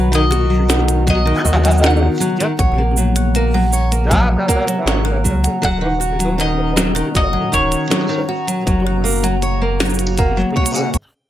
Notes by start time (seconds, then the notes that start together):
Already playing: B1 D#3 F#3 B3 F#4 B4 A#5
0.12 D#3 D#5, closed hi-hat, cabasa
0.31 F#4 F#6, closed hi-hat, cabasa
0.50 F#3
0.68 D#3 F#5, snare, cabasa
0.88 closed hi-hat, cabasa
1.07 F#3 D#5, kick, closed hi-hat, cabasa
1.25 D#3 F#6
1.45 D#2 F#4, kick, cabasa
1.64 F#3 F#5, closed hi-hat, cabasa
1.71 cabasa
1.78 cabasa
1.83 D#3 F#5, snare, closed hi-hat, cabasa
1.90 cabasa
1.96 cabasa
2.20 F#3 F#6, cabasa
2.40 D#3, closed hi-hat, cabasa
2.59 A#1 C#3 A#3 F#4 C#5 F#5, kick, closed hi-hat, cabasa
2.78 A#3
2.97 F#3, cabasa
3.16 F#6, closed hi-hat, cabasa
3.35 A#3, closed hi-hat, cabasa
3.54 F#3 F#5
3.73 C#5, cabasa
3.92 A#3, closed hi-hat, cabasa
4.11 F#3 F#6, kick, closed hi-hat, cabasa
4.48 A#3 F#5, kick, cabasa
4.67 F#3, closed hi-hat, cabasa
4.86 G#1 C#5, snare, closed hi-hat, cabasa
5.05 A#3 F#6
5.24 C#2 F#3, kick, cabasa
5.44 F#5, closed hi-hat, cabasa
5.62 D#1 D#3 F#3 C#4 F#5, kick, closed hi-hat, cabasa
5.81 D#3
6.00 F#4 F#6, cabasa
6.19 F#3, closed hi-hat, cabasa
6.38 D#3 D#5 F#5, closed hi-hat, cabasa
6.76 F#3, snare, cabasa
6.95 D#3 F#6, closed hi-hat, cabasa
7.15 F#1 F#4 D#5, kick, closed hi-hat, cabasa
7.33 F#3 F#5
7.52 D#1 D#3 C#5, kick, cabasa
7.72 closed hi-hat, cabasa
7.90 F#3 F#6, snare, closed hi-hat, cabasa
8.09 D#3
8.29 F#4 F#5
8.47 F#3, closed hi-hat, cabasa
8.66 F#1 C#3 F#3 A#3, kick, closed hi-hat, cabasa
8.87 F#6
9.04 A#3, cabasa
9.08 cabasa
9.10 cabasa
9.12 cabasa
9.15 cabasa
9.17 cabasa
9.20 cabasa
9.22 F#3, closed hi-hat, cabasa
9.24 F#5, cabasa
9.42 C#5, closed hi-hat, cabasa
9.62 A#3
9.80 F#3 F#6, snare, cabasa
9.85 cabasa
9.90 cabasa
9.94 cabasa
9.99 closed hi-hat, cabasa
10.18 A#3 F#5, kick, closed hi-hat, cabasa
10.37 F#3
10.56 C#5 F#6, kick
10.66 closed hi-hat, cabasa
10.75 F#5 G#5, cabasa
10.94 C#2 C#5, closed hi-hat, cabasa